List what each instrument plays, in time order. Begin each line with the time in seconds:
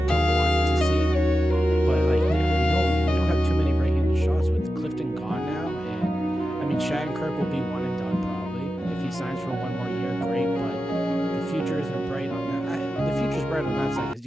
Already playing: sub bass C#2, felt piano C#2 C#3 C#4 D#4 F#4 A#4 C#5
0.08 sub bass D#2, felt piano D#2, string section F#3 C#4 A#4, synth pluck D#4, viola F#4, cello G#4, violin F5
0.28 felt piano F#4, synth pluck A#4
0.46 felt piano C#4
0.62 synth pluck D#4, felt piano F#4
0.77 felt piano C#4, cello F#4, violin D#5
0.82 synth pluck C#5
0.98 felt piano D#4, synth pluck C#5
1.15 felt piano C#4, synth pluck D#4, violin C#5
1.35 felt piano F#4, synth pluck C#5
1.51 cello F4, violin A#4, felt piano A#4, synth pluck C#5
1.70 synth pluck D#4, felt piano F#4
1.89 cello D#4, synth pluck A#4, felt piano C#5
2.10 felt piano F#4, synth pluck A#4
2.30 felt piano D#2, cello C#4, synth pluck D#4, violin F5
2.49 felt piano C#4, synth pluck A#4
2.68 felt piano A#2, synth pluck A#4
2.88 synth pluck D#4, felt piano F#4
3.07 felt piano C#4, synth pluck C#5, violin D#5
3.26 felt piano D#4, synth pluck C#5
3.45 felt piano C#4, synth pluck D#4
3.64 felt piano F#4, synth pluck C#5
3.83 felt piano A#4, synth pluck C#5
4.02 synth pluck D#4, felt piano F#4
4.20 synth pluck A#4, felt piano C#5
4.39 felt piano F#4, synth pluck A#4
4.58 felt piano B1, string section F#3 B3 D#4, viola D#4
4.75 felt piano D#4
4.93 felt piano F#4
5.12 felt piano B4
5.30 felt piano F#2 F#5, violin G#4
5.49 felt piano D#4
5.66 felt piano F#4, violin F#4
5.85 felt piano B4
6.02 felt piano F#2 F5, violin D#4
6.20 felt piano D#4
6.37 violin F4, felt piano F#4
6.53 felt piano B4
6.71 felt piano B1 D#5, violin F#4
6.89 felt piano D#4
7.07 felt piano F#4, violin G#4
7.25 felt piano B4
7.41 felt piano F#2 A#4, violin F#4
7.59 felt piano D#4
7.77 felt piano F#4 B4
7.95 felt piano B4
8.11 felt piano F#2, violin F4
8.31 felt piano D#4
8.46 violin D#4, felt piano F#4
8.65 felt piano B4
8.79 felt piano A#1, string section F#3 C#4 A#4, viola C#4, violin F#4
8.99 felt piano C#4
9.14 violin F4, felt piano F#4
9.35 felt piano C#5
9.49 felt piano A#2 F#5, violin F#4
9.69 felt piano C#4
9.87 felt piano F#4
10.03 felt piano C#5
10.21 felt piano A#2 F5, violin A#4
10.39 felt piano C#4
10.55 felt piano F#4, violin G#4
10.74 felt piano C#5
10.89 felt piano A#1 D#5
11.10 felt piano C#4
11.27 felt piano F#4
11.45 felt piano C#5
11.59 felt piano A#2 A#4, violin F#4
11.80 felt piano C#4
11.94 felt piano F#4 C#5
12.14 felt piano C#5
12.31 felt piano A#2, violin F4
12.47 felt piano C#4
12.63 violin F#4, felt piano F#4
12.80 felt piano C#5
12.94 felt piano C#2 D#5, string section D#3 C#4 G#4, viola F4
12.99 violin G#4
13.15 felt piano C#4
13.31 felt piano F4, violin A#4
13.48 felt piano G#4
13.64 felt piano G#2, violin G#4
13.82 felt piano C#4
13.96 felt piano F4 A#5, violin F#4